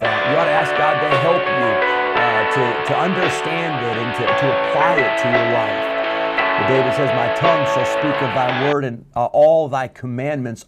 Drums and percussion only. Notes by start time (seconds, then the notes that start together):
0.05 kick, crash
0.40 ride
0.76 kick, ride
1.11 snare, ride
1.47 ride
1.82 ride
2.17 kick, ride
2.53 ride
2.87 kick, ride
3.22 snare, ride
3.58 ride
3.93 ride
4.28 kick, crash
4.64 ride
4.99 kick, ride
5.34 snare, ride
5.69 ride
6.04 ride
6.39 kick, ride
6.75 ride
7.10 ride
7.44 snare, ride
7.79 ride
8.14 ride
8.49 kick, crash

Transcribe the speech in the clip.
that. You ought to ask God to help you uh, to, to understand it and to, to apply it to your life. But David says, My tongue shall speak of thy word, and uh, all thy commandments